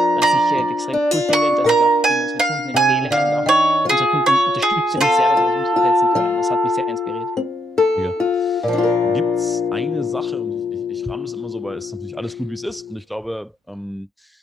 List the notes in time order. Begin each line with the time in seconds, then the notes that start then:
Already playing: A#2 F3 D4 F4 A#4 A#5
0.22 D5 A#5
0.58 F3
0.93 D4
1.11 F4
1.29 D4
1.33 C#6
1.64 A#2 A#4
1.69 A#5
2.04 G#5
2.40 F5
2.74 C3 G#5
3.10 D3 F5
3.46 D#3 C#5
3.85 F3 F4
3.89 G#4
4.26 C#5
4.62 G#4
4.97 C4 F4 A4
5.37 F4
5.76 F4
6.15 F3 F4
7.37 C4
7.78 A4
8.20 F4
8.63 A#2
8.68 F3
8.73 D4
8.78 F4
8.83 A#4